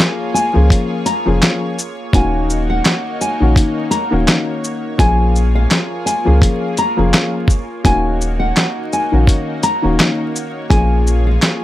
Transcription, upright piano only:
0.00 0.43 F3 medium
0.00 0.43 A#3 medium
0.00 0.44 C#4 medium
0.00 0.44 G#4 loud
0.53 1.02 F3 loud
0.53 1.02 A#3 medium
0.53 1.02 C#4 medium
0.53 1.03 G#4 loud
1.25 1.74 F3 loud
1.25 1.74 A#3 medium
1.25 1.74 C#4 medium
1.25 1.75 G#4 loud
2.13 3.29 D#3 loud
2.13 3.29 A#3 medium
2.13 3.30 C#4 medium
2.13 3.30 F#4 loud
3.40 3.88 D#3 medium
3.40 3.88 A#3 medium
3.40 3.89 C#4 medium
3.40 3.89 F#4 medium
4.11 4.92 D#3 loud
4.11 4.92 A#3 medium
4.11 4.93 C#4 medium
4.11 4.93 F#4 loud
4.98 6.14 F3 medium
4.98 6.15 A#3 medium
4.98 6.15 C#4 medium
4.98 6.15 G#4 loud
6.25 6.73 F3 medium
6.25 6.74 A#3 medium
6.25 6.74 C#4 medium
6.25 6.74 G#4 loud
6.97 7.45 F3 medium
6.97 7.45 A#3 medium
6.97 7.45 C#4 medium
6.97 7.46 G#4 loud
7.84 9.00 D#3 medium
7.84 9.01 A#3 medium
7.84 9.01 C#4 medium
7.84 9.01 F#4 loud
9.12 9.60 D#3 medium
9.12 9.60 A#3 medium
9.12 9.60 C#4 medium
9.12 9.61 F#4 loud
9.82 10.64 D#3 medium
9.82 10.64 A#3 medium
9.82 10.64 C#4 medium
9.82 10.65 F#4 loud
10.70 11.64 F3 medium
10.70 11.64 A#3 medium
10.70 11.64 C#4 medium
10.70 11.64 G#4 loud

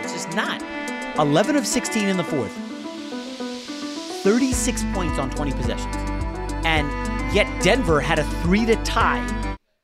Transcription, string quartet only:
0.00 2.24 B3 medium
0.00 2.24 G4 medium
0.00 2.24 A4 medium
0.00 2.24 E5 medium
4.52 9.57 E4 medium
4.52 9.57 B4 medium
4.52 8.97 A5 medium
9.00 9.57 G5 medium

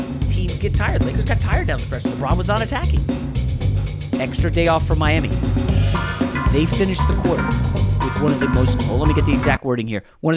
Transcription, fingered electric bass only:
0.22 0.46 G1 medium
0.48 muted fingered electric bass stroke soft
0.62 0.73 F1 medium
0.89 0.99 G1 medium
1.14 1.25 A#1 medium
1.26 1.39 G1 medium
1.41 1.53 F1 medium
1.53 1.76 G1 medium
1.93 muted fingered electric bass stroke soft
2.31 2.54 A#1 medium
2.71 muted fingered electric bass stroke soft
2.83 2.95 D2 medium
3.36 3.48 B1 medium
3.49 3.60 F1 medium
3.61 3.84 G1 loud
4.01 muted fingered electric bass stroke soft
4.39 4.62 G1 medium
4.66 muted fingered electric bass stroke soft
4.80 4.90 F1 medium
5.05 5.16 G1 medium
5.31 5.42 A#1 medium
5.43 5.57 G1 medium
5.57 5.68 F1 medium
5.69 5.92 G1 loud
6.09 muted fingered electric bass stroke soft
6.46 6.70 A#1 medium
6.87 muted fingered electric bass stroke soft
7.00 7.11 D2 loud
7.51 7.63 B1 medium
7.65 7.75 F1 medium
7.77 8.00 G1 loud
8.17 muted fingered electric bass stroke medium
8.54 8.77 G1 medium
8.81 muted fingered electric bass stroke soft
8.95 9.05 F1 medium
9.20 9.31 G1 medium
9.46 9.57 A#1 medium

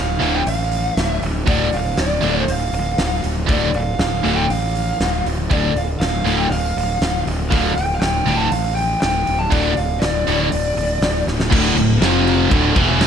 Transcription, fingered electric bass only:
0.00 0.17 D1 medium
0.21 0.42 D1 medium
0.47 0.89 A1 medium
0.97 1.18 D1 medium
1.22 1.43 D1 medium
1.47 1.68 D1 loud
1.73 1.94 D1 medium
1.98 2.19 D1 medium
2.23 2.44 D1 medium
2.48 2.69 D1 medium
2.73 2.94 D1 medium
2.98 3.19 D1 medium
3.24 3.45 D1 medium
3.49 3.70 D1 medium
3.73 3.95 D1 medium
3.99 4.20 D1 medium
4.25 4.46 D1 medium
4.50 4.92 A1 medium
5.00 5.21 D1 medium
5.26 5.47 D1 medium
5.51 5.72 D1 medium
5.74 5.96 D1 medium
6.00 6.21 D1 medium
6.24 6.46 D1 medium
6.50 6.72 D1 medium
6.76 6.97 D1 medium
7.01 7.22 D1 medium
7.27 7.48 D1 medium
7.53 7.73 D1 medium
7.77 7.98 D1 medium
8.02 8.23 D1 medium
8.26 8.47 D1 medium
8.52 8.94 A1 medium
9.02 9.23 D1 medium
9.28 9.49 D1 medium
9.52 9.73 D1 medium
9.78 9.98 D1 medium
10.03 10.23 D1 medium
10.28 10.48 D1 medium
10.53 10.73 D1 medium
10.76 10.97 D1 medium
11.01 11.22 D1 loud
11.26 11.47 D1 medium
11.52 11.75 D1 medium
11.76 11.99 D1 medium
12.01 12.47 F1 loud
12.52 12.75 D1 medium
12.76 13.07 E1 loud

